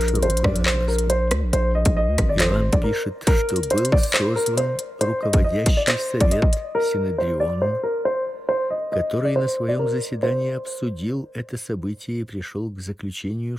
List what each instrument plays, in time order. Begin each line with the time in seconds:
Already playing: 808-style bass A#1, grand piano A#4
0.01 closed hi-hat
0.08 closed hi-hat
0.15 closed hi-hat
0.23 808-style bass G#1, grand piano C5, closed hi-hat
0.30 808-style bass A#1, closed hi-hat
0.37 closed hi-hat
0.44 808-style bass A#1, grand piano D5, kick, cross-stick
0.56 closed hi-hat
0.66 grand piano C5, clap
0.88 grand piano A#4
0.98 closed hi-hat
1.10 grand piano C5, closed hi-hat
1.31 808-style bass D2, cross-stick, closed hi-hat
1.42 808-style bass A#1
1.53 808-style bass A#1, grand piano C5, closed hi-hat
1.75 grand piano D#5
1.85 808-style bass A#1, kick, closed hi-hat
1.97 grand piano D#5
2.07 808-style bass D2
2.18 808-style bass G#1, kick, cross-stick, closed hi-hat
2.29 grand piano D5
2.40 grand piano C5, clap, closed hi-hat
2.73 808-style bass A#1, grand piano D5, kick, closed hi-hat
2.84 grand piano A#4
3.27 grand piano A#4, kick, closed hi-hat
3.49 closed hi-hat
3.56 closed hi-hat
3.63 closed hi-hat
3.70 grand piano C5, closed hi-hat
3.78 closed hi-hat
3.85 closed hi-hat
3.92 grand piano D5, kick
4.03 closed hi-hat
4.14 grand piano C5, clap
4.36 grand piano A#4
4.46 closed hi-hat
4.57 grand piano C5, closed hi-hat
4.79 closed hi-hat
5.01 grand piano C5, closed hi-hat
5.23 grand piano D#5
5.33 kick, closed hi-hat
5.44 grand piano D#5
5.66 kick, closed hi-hat
5.77 grand piano D5
5.88 grand piano C5, clap, closed hi-hat
6.20 grand piano D5, kick, closed hi-hat
6.31 grand piano D#5, closed hi-hat
6.42 kick
6.53 closed hi-hat
6.75 grand piano A#4
7.18 grand piano C5
7.40 grand piano D5
7.62 grand piano C5
7.83 grand piano A#4
8.05 grand piano C5
8.49 grand piano C5
8.70 grand piano D#5
8.92 grand piano D#5
9.25 grand piano D5
9.36 grand piano C5
9.68 grand piano D5
9.79 grand piano A#4
10.23 grand piano C5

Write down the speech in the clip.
широкую огласку. Иоанн пишет, что был созван руководящий совет Синедрион, который на своем заседании обсудил это событие и пришел к заключению,